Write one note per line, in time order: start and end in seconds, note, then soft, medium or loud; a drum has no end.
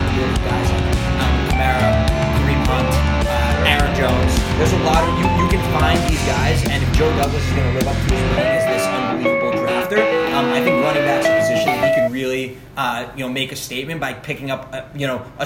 0.00 0.17 F#1 medium
0.00 0.65 F#2 medium
0.00 0.94 A#3 medium
0.00 0.92 F#4 medium
0.07 0.33 F#2 medium
0.07 0.34 C#3 loud
0.07 0.35 F#3 loud
0.07 0.63 C#4 medium
0.34 0.55 F#1 medium
0.34 0.62 F#2 loud
0.34 0.63 C#3 loud
0.34 1.51 F#3 medium
0.34 0.63 F#3 loud
0.34 kick loud
0.34 floor tom medium
0.49 mid tom medium
0.63 0.84 F#1 medium
0.63 0.91 F#2 medium
0.63 0.92 C#3 medium
0.63 0.93 F#3 medium
0.63 1.21 C#4 medium
0.63 floor tom medium
0.79 floor tom medium
0.93 1.12 A#1 medium
0.93 1.19 F#2 loud
0.93 1.20 C#3 loud
0.93 1.21 F#3 medium
0.93 1.50 F#4 medium
0.93 kick loud
0.93 snare medium
0.93 mid tom medium
1.07 floor tom medium
1.21 1.41 C#2 medium
1.21 1.48 F#2 medium
1.21 1.49 C#3 medium
1.21 1.49 F#3 medium
1.21 1.51 C#4 medium
1.21 floor tom medium
1.49 1.70 D2 loud
1.49 1.77 D3 loud
1.49 2.64 D3 medium
1.49 1.78 A3 loud
1.49 1.78 D4 loud
1.49 1.80 G5 loud
1.49 kick loud
1.49 floor tom medium
1.78 1.99 A2 medium
1.78 2.06 D3 medium
1.78 2.07 A3 medium
1.78 4.08 A3 medium
1.78 2.07 D4 medium
1.83 2.64 E5 medium
1.93 floor tom medium
2.07 2.27 D2 medium
2.07 2.34 D3 medium
2.07 2.36 A3 medium
2.07 2.35 D4 medium
2.07 3.22 F4 medium
2.07 kick loud
2.22 floor tom medium
2.22 mid tom medium
2.35 2.56 D2 medium
2.35 2.62 D3 medium
2.35 2.64 A3 medium
2.35 2.64 D4 loud
2.35 2.93 D4 medium
2.35 mid tom medium
2.64 3.03 D2 medium
2.64 2.91 D3 loud
2.64 2.93 A3 medium
2.64 2.93 D4 loud
2.64 kick loud
2.64 floor tom medium
2.69 2.97 C5 medium
2.80 mid tom medium
2.92 3.19 D3 medium
2.92 3.21 A3 medium
2.92 3.20 D4 medium
2.92 3.50 D4 medium
2.92 floor tom medium
2.97 3.23 D5 medium
3.07 floor tom medium
3.20 3.41 D2 medium
3.20 3.48 D3 loud
3.20 3.49 A3 loud
3.20 3.49 D4 medium
3.20 4.37 F4 medium
3.20 kick loud
3.20 snare medium
3.20 mid tom medium
3.25 4.35 D5 loud
3.36 floor tom medium
3.49 3.70 E2 medium
3.49 3.77 D3 medium
3.49 3.79 A3 loud
3.49 3.78 D4 loud
3.49 3.80 D4 medium
3.49 floor tom medium
3.78 3.99 F1 medium
3.78 4.06 F2 loud
3.78 5.23 F2 medium
3.78 4.07 C3 loud
3.78 4.08 F3 loud
3.78 kick loud
3.78 floor tom medium
4.07 4.27 F1 medium
4.07 4.35 F2 medium
4.07 4.35 C3 medium
4.07 4.36 F3 medium
4.07 5.52 A3 medium
4.23 floor tom medium
4.36 4.75 F1 medium
4.36 4.63 F2 medium
4.36 4.64 C3 medium
4.36 4.65 F3 loud
4.36 5.51 F4 medium
4.36 kick loud
4.36 snare medium
4.51 floor tom medium
4.51 mid tom medium
4.65 4.91 F2 medium
4.65 4.93 C3 loud
4.65 4.93 F3 loud
4.65 5.22 C4 medium
4.65 mid tom medium
4.93 5.13 F1 loud
4.93 5.20 F2 medium
4.93 5.21 C3 loud
4.93 5.22 F3 loud
4.93 6.09 F3 medium
4.93 5.23 C6 loud
4.93 kick loud
4.93 snare medium
5.21 5.42 F1 loud
5.21 5.50 F2 medium
5.21 5.50 C3 medium
5.21 5.51 F3 medium
5.21 5.78 C4 medium
5.21 5.38 A5 loud
5.21 mid tom medium
5.39 5.54 C6 medium
5.50 5.70 A1 loud
5.50 5.77 F2 loud
5.50 5.79 C3 loud
5.50 5.79 F3 loud
5.50 6.09 F4 medium
5.50 5.68 A5 medium
5.50 kick loud
5.50 mid tom medium
5.65 5.81 G5 medium
5.65 mid tom medium
5.79 5.99 F1 medium
5.79 6.06 F2 medium
5.79 6.07 C3 medium
5.79 6.07 F3 medium
5.79 6.09 C4 medium
5.79 6.09 F5 medium
5.79 floor tom loud
5.94 snare medium
6.08 6.31 F1 loud
6.08 6.35 F2 medium
6.08 6.35 C3 medium
6.08 6.36 F3 medium
6.08 kick loud
6.08 crash loud
6.37 6.60 F1 medium
6.37 6.63 F2 medium
6.37 6.63 C3 medium
6.65 6.88 F1 medium
6.65 6.91 F2 medium
6.65 6.92 C3 loud
6.65 snare loud
6.65 ride bell medium
6.94 7.17 F1 medium
6.94 7.21 F2 medium
6.94 7.22 C3 loud
6.94 7.22 F3 loud
6.94 kick loud
7.22 7.68 F1 medium
7.22 7.49 F2 medium
7.22 7.49 C3 medium
7.22 ride bell medium
7.51 7.77 F2 medium
7.51 7.77 C3 medium
7.80 8.03 F1 loud
7.80 8.06 F2 medium
7.80 8.06 C3 medium
7.80 snare loud
7.80 ride bell medium
8.09 8.32 G#1 medium
8.09 8.36 F2 medium
8.09 8.36 C3 loud
8.09 8.36 F3 loud
8.09 kick medium
8.38 8.51 A2 medium
8.38 8.51 E3 loud
8.38 8.97 E5 medium
8.52 8.66 A2 medium
8.52 8.66 E3 medium
8.67 9.08 G3 medium
8.67 9.09 D4 medium
8.67 9.09 G4 loud
8.97 9.19 D5 medium
9.10 9.22 A2 medium
9.10 9.22 E3 medium
9.23 9.46 A2 medium
9.23 9.46 E3 medium
9.23 9.97 C#5 medium
9.53 9.67 A2 medium
9.53 9.67 E3 medium
9.67 9.80 B2 medium
9.67 9.81 F#3 loud
9.82 muted overdriven electric guitar stroke medium
9.96 10.23 A2 loud
9.96 10.24 E3 loud
9.96 10.24 A3 loud
9.96 10.10 C#5 loud
10.12 10.69 B4 medium
10.25 10.81 E3 medium
10.25 10.81 B3 loud
10.25 10.82 E4 loud
10.67 10.95 C#5 loud
10.81 11.37 A2 loud
10.81 11.38 E3 medium
10.81 11.38 A3 loud
10.96 11.25 D5 medium
11.25 11.67 E5 loud
11.39 11.52 A2 medium
11.39 11.53 E3 medium
11.54 11.67 A2 medium
11.54 11.66 E3 medium
11.66 11.80 G3 medium
11.66 11.80 D4 loud
11.66 11.73 F#5 loud
11.83 12.08 E5 loud